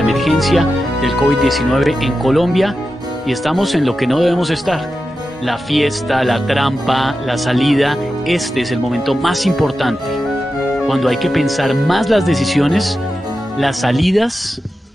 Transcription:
Already playing: double bass section E1, harpsichord E2 C#4 G#4, cello section E2, viola section C#4
0.00 trumpet G#4, violin section G#4 G#5
0.13 trumpet C#5, violin section C#5 C#6
0.27 double bass section F#1, harpsichord F#2 C#4 F#4, cello section F#2, viola section C#4, trumpet A#4, violin section A#4 A#5
0.41 trumpet G#4, violin section G#4 G#5
0.54 trumpet F#4, violin section F#4 F#5
0.68 trumpet A#4, violin section A#4 A#5
0.82 double bass section B1, cello section B2, harpsichord B2, viola section D#4, trumpet B4, violin section B4 B5
1.37 double bass section C#2, harpsichord C#3 B3 D#4 F#4, cello section C#3
1.91 double bass section A#1, harpsichord A#2 B3 D#4 F#4, cello section A#2, trumpet D#4
2.21 trumpet E4
2.46 cello section B2, harpsichord B2, viola section D#4, trumpet F#4, violin section D#5 F#5
2.74 viola section D#4, trumpet G#4, violin section D#5 F#5
3.00 cello section B2, harpsichord B2 B3 D#4 F#4, viola section D#4, trumpet A#4, violin section D#5 F#5
3.28 viola section D#4, trumpet B4, violin section D#5 F#5
3.55 cello section C#3, harpsichord C#3 A#3 E4 F#4, viola section C#4, trumpet A#4, violin section E5 F#5
3.81 viola section C#4, trumpet G#4, violin section E5 F#5
4.08 cello section D#3, harpsichord D#3, viola section B3, trumpet F#4, violin section D#5 F#5
4.35 viola section B3, trumpet A#4, violin section D#5 F#5
4.51 trumpet G#4
4.62 cello section D#3, harpsichord D#3 B3 D#4, viola section B3, trumpet F#4, violin section D#5 F#5
4.89 viola section B3, trumpet D#4, violin section D#5 F#5
5.16 harpsichord D#3 B3 D#4, cello section D#3, viola section B3, trumpet B3, violin section D#5 F#5
5.42 viola section B3, trumpet C#4, violin section D#5 F#5
5.69 harpsichord G#2, cello section G#2, viola section B3, trumpet D#4, violin section D#5 B5
5.96 viola section B3, trumpet E4, violin section D#5 B5
6.23 harpsichord G#2 B3 D#4, cello section G#2, viola section B3, trumpet F#4, violin section D#5 B5
6.50 viola section B3, trumpet G#4, violin section D#5 B5
6.76 harpsichord A#2 A#3 C#4 D#4, cello section A#2, viola section C#4, trumpet G4, violin section D#5 A#5
7.03 viola section C#4, trumpet E4, violin section D#5 A#5
7.30 harpsichord B2, cello section B2, viola section D#4, trumpet D#4, violin section D#5 G#5
7.56 viola section D#4, trumpet F#4, violin section D#5 G#5
7.71 trumpet E4
7.83 harpsichord B2 G#3 D#4, cello section B2, trumpet D#4, viola section D#4, violin section D#5 G#5
8.11 trumpet B3, viola section D#4, violin section D#5 G#5
8.37 harpsichord B2 G#3 D#4, cello section B2, viola section D#4, violin section D#5 G#5
8.65 viola section D#4, violin section D#5 G#5
8.91 harpsichord C#3, cello section C#3, viola section C#4, trumpet G#4, violin section E5 G#5
9.19 viola section C#4, violin section E5 G#5
9.33 trumpet B4
9.45 cello section C#3, harpsichord C#3 G#3 C#4 E4, viola section C#4, trumpet C#5, violin section E5 G#5
9.72 viola section C#4, violin section E5 G#5
9.87 trumpet D#5
9.99 cello section C#3, harpsichord C#3 G#3 C#4 E4, viola section C#4, violin section E5 G#5, trumpet E5
10.25 viola section C#4, violin section E5 G#5, trumpet F#5
10.52 harpsichord C#3, cello section C#3, viola section C#4, violin section F5 G#5, trumpet F5
10.79 viola section C#4, trumpet C#5, violin section F5 G#5
11.06 cello section C#3, harpsichord C#3 G#3 C#4 F4, viola section C#4, trumpet B4, violin section F5 G#5
11.33 viola section C#4, violin section F5 G#5
11.60 harpsichord C#3 G#3 C#4 F4, cello section C#3, viola section C#4, violin section F5 G#5
11.87 viola section C#4, violin section F5 G#5
12.12 harpsichord F#2, cello section F#2, viola section C#4, trumpet A4, violin section F#5 A5
12.28 trumpet C#5
12.40 viola section C#4, violin section F#5 A5
12.55 trumpet B4
12.68 cello section F#2, harpsichord F#2 A3 C#4 F#4, viola section C#4, trumpet A4, violin section F#5 A5
12.84 trumpet G#4
12.95 viola section C#4, trumpet F#4, violin section F#5 A5
13.10 trumpet E4
13.22 cello section A2, harpsichord A2 C#4 F#4, viola section C#4, trumpet D#4, violin section F#5 A5
13.37 trumpet C#4
13.49 viola section C#4, trumpet F#4, violin section F#5 A5
13.65 trumpet E4
13.77 cello section B2, harpsichord B2, viola section B3, trumpet D#4, violin section F#5

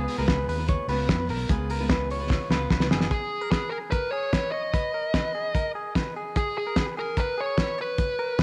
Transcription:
Already playing: steel-string acoustic guitar C#3 G#3 B3 F4 B4, clean electric guitar G#4
0.08 open hi-hat
0.18 fingered electric bass C#2, steel-string acoustic guitar C#3 G#3 B3 F4 B4, clean electric guitar A#4
0.28 clean electric guitar B4, kick, snare
0.48 fingered electric bass D#2, clean electric guitar B4, open hi-hat
0.58 steel-string acoustic guitar B3 F4 B4
0.68 clean electric guitar C#5, kick, closed hi-hat
0.88 fingered electric bass C#2, steel-string acoustic guitar C#3 G#3 B3 F4 B4, clean electric guitar B4, open hi-hat
1.09 fingered electric bass F2, clean electric guitar B4, kick, snare, closed hi-hat
1.18 steel-string acoustic guitar B3 F4 B4
1.29 fingered electric bass B1, clean electric guitar A#4, open hi-hat
1.49 fingered electric bass C#2, steel-string acoustic guitar C#3 G#3 B3 F4 B4, clean electric guitar G#4, kick, closed hi-hat
1.70 clean electric guitar A#4, open hi-hat
1.80 steel-string acoustic guitar C#3 G#3 B3 F4 B4
1.89 clean electric guitar B4, kick, snare, closed hi-hat
2.11 clean electric guitar C#5, open hi-hat
2.20 steel-string acoustic guitar B3 F4 B4
2.30 kick, snare
2.50 fingered electric bass C#2, steel-string acoustic guitar C#3 G#3 B3 F4 B4, clean electric guitar B4, snare
2.70 fingered electric bass C#2, clean electric guitar B4, kick, snare
2.80 steel-string acoustic guitar B3 F4 B4, snare
2.90 fingered electric bass F#1, clean electric guitar G#4, snare
3.01 snare
3.11 clean electric guitar G#4, lead electric guitar G#4, kick, closed hi-hat
3.41 clean electric guitar A#4
3.51 lead electric guitar G#4, clean electric guitar B4, kick, snare, closed hi-hat
3.70 clean electric guitar G#4, lead electric guitar A#4
3.91 clean electric guitar A#4, lead electric guitar B4, kick, closed hi-hat
4.11 clean electric guitar G#4, lead electric guitar C#5
4.33 clean electric guitar B4, kick, snare, closed hi-hat
4.52 clean electric guitar C#5, lead electric guitar D#5
4.74 clean electric guitar B4, kick, closed hi-hat
4.94 clean electric guitar A#4
5.14 clean electric guitar B4, kick, snare, closed hi-hat
5.35 clean electric guitar G#4
5.55 clean electric guitar A#4, kick, closed hi-hat
5.75 clean electric guitar G#4
5.95 clean electric guitar B4, kick, snare, closed hi-hat
6.16 clean electric guitar G#4
6.36 clean electric guitar G#4, lead electric guitar G#4, kick, closed hi-hat
6.58 lead electric guitar G#4
6.67 clean electric guitar A#4
6.76 lead electric guitar G#4, clean electric guitar B4, kick, snare, closed hi-hat
6.97 clean electric guitar G#4, lead electric guitar A#4
7.17 clean electric guitar A#4, lead electric guitar B4, kick, closed hi-hat
7.38 clean electric guitar G#4, lead electric guitar C#5
7.58 clean electric guitar B4, kick, snare, closed hi-hat
7.78 lead electric guitar B4, clean electric guitar C#5
7.98 clean electric guitar B4, kick, closed hi-hat
8.19 clean electric guitar A#4
8.39 clean electric guitar B4, kick, snare, closed hi-hat

